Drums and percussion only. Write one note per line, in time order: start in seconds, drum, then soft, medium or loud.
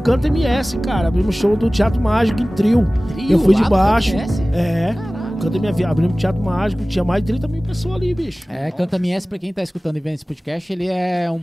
0.07 kick medium
0.07 closed hi-hat medium
0.29 kick medium
0.29 closed hi-hat medium
0.40 closed hi-hat soft
0.51 snare loud
0.51 closed hi-hat medium
0.73 closed hi-hat medium
0.85 closed hi-hat soft
0.96 kick loud
0.96 closed hi-hat medium
1.18 closed hi-hat medium
1.29 closed hi-hat medium
1.40 snare loud
1.40 closed hi-hat medium
1.63 kick medium
1.63 closed hi-hat medium
1.73 closed hi-hat medium
1.84 kick medium
1.84 closed hi-hat medium
2.07 closed hi-hat medium
2.18 closed hi-hat soft
2.29 snare loud
2.29 closed hi-hat medium
2.51 closed hi-hat medium
2.62 closed hi-hat soft
2.73 kick loud
2.73 closed hi-hat medium
2.95 closed hi-hat medium
3.07 closed hi-hat soft
3.18 closed hi-hat medium
3.40 closed hi-hat medium
3.51 closed hi-hat medium
3.62 kick medium
3.62 closed hi-hat medium
3.85 kick medium
3.85 closed hi-hat medium
3.96 closed hi-hat soft
4.07 closed hi-hat medium
4.29 kick loud
4.29 crash medium